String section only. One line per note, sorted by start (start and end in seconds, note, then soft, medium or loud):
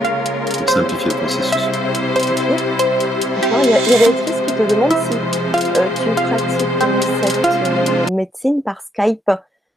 0.00 0.65 C#3 medium
0.00 0.64 G#3 medium
0.00 0.65 F4 medium
0.00 0.65 A#4 medium
0.68 4.03 C3 medium
0.68 4.03 G3 medium
0.68 4.03 E4 medium
0.68 4.03 C5 medium
4.06 8.09 C3 medium
4.06 7.41 F3 medium
4.06 8.09 G#3 medium
4.06 8.09 C5 medium
7.44 8.09 F4 medium